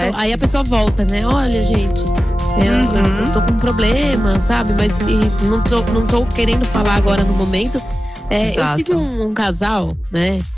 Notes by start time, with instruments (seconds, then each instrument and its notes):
0.44 synth drone F3 F4, kick, closed hi-hat
0.55 closed hi-hat
0.65 sub bass F1, open hi-hat
0.76 sub bass F1, closed hi-hat
0.87 kick, closed hi-hat
0.98 sub bass F1, closed hi-hat
1.09 open hi-hat
1.20 sub bass F1, closed hi-hat
1.31 kick, closed hi-hat
1.42 closed hi-hat
1.52 sub bass F1, open hi-hat
1.63 sub bass F1, closed hi-hat
1.74 kick, closed hi-hat
1.85 sub bass F1, closed hi-hat
1.96 open hi-hat
2.07 sub bass F1, closed hi-hat
2.18 kick, closed hi-hat
2.29 closed hi-hat
2.39 sub bass F1, open hi-hat
2.50 sub bass F1, closed hi-hat
2.61 kick, closed hi-hat
2.72 sub bass F1, closed hi-hat
2.83 open hi-hat
2.94 sub bass F1, closed hi-hat
3.05 kick, closed hi-hat
3.16 closed hi-hat
3.26 sub bass F1, open hi-hat
3.37 sub bass F1, closed hi-hat
3.48 kick, closed hi-hat
3.59 sub bass F1, closed hi-hat
3.70 open hi-hat
3.81 sub bass F1, closed hi-hat
3.92 synth arpeggio sound F3, synth stab F3 G#3 C4, kick, closed hi-hat
4.03 synth arpeggio sound F3, closed hi-hat
4.13 sub bass F1, synth stab F3 G#3 C4, synth arpeggio sound G#3, open hi-hat
4.24 sub bass F1, closed hi-hat
4.35 synth arpeggio sound G3, kick, closed hi-hat
4.46 sub bass F1, closed hi-hat
4.57 open hi-hat
4.68 sub bass F1, closed hi-hat
4.79 synth arpeggio sound F3, kick, closed hi-hat
4.89 synth arpeggio sound F3, closed hi-hat
5.00 sub bass F1, synth arpeggio sound G#3, open hi-hat
5.11 sub bass F1, closed hi-hat
5.22 synth arpeggio sound G3, kick, closed hi-hat
5.33 sub bass F1, closed hi-hat
5.44 open hi-hat
5.55 sub bass F1, closed hi-hat
5.65 synth stab F3 G#3 C4, synth arpeggio sound F3, kick, closed hi-hat
5.76 synth arpeggio sound F3, closed hi-hat
5.87 sub bass F1, synth stab F3 G#3 C4, synth arpeggio sound G#3, open hi-hat
5.98 sub bass F1, closed hi-hat
6.09 synth arpeggio sound G3, kick, closed hi-hat
6.20 sub bass F1, closed hi-hat
6.31 open hi-hat
6.42 sub bass F1, closed hi-hat
6.52 synth arpeggio sound F3, kick, closed hi-hat
6.63 synth arpeggio sound F3, closed hi-hat
6.74 sub bass F1, synth stab F3 G#3 C4, synth arpeggio sound F3, open hi-hat
6.85 sub bass F1, synth arpeggio sound G#3, closed hi-hat
6.96 synth arpeggio sound G3, kick, closed hi-hat
7.07 sub bass F1, synth stab F3 G#3 C4, closed hi-hat
7.18 sub bass F1, synth arpeggio sound F3, synth stab F3 G#3 C4, kick, crash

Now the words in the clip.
pessoa, aí a pessoa volta, né? Olha, gente, eu, Uhum. eu tô com problemas, sabe? Mas e não, tô, não tô querendo falar agora no momento. É, eu sigo um, um casal, né?